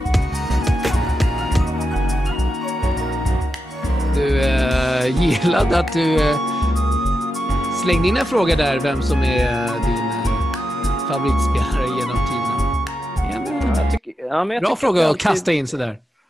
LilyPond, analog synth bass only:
\new Staff \with { instrumentName = "Analog synth bass" } { \clef bass \time 4/4 \key fis \major \tempo 4 = 103 b,,16 r8 b,,16 r8 b,,16 r8. b,,16 r8 fis,,8 r16 | b,,16 r8 b,,16 r8 b,,16 r8. b,,8 r16 b,,8 r16 | fis,,16 r8 fis,,16 r8 fis,,16 r8. fis,,16 r8 cis,8 r16 | fis,,16 r8 fis,,16 r8 fis,,16 r8. fis,,16 r8 cis,8 r16 |
fis,,16 r8 fis,,16 r8 fis,,16 r8. fis,,16 r8 cis,8 r16 | fis,,16 r8 fis,,16 r8 fis,,16 r8. fis,,16 r8 cis,8 r16 | }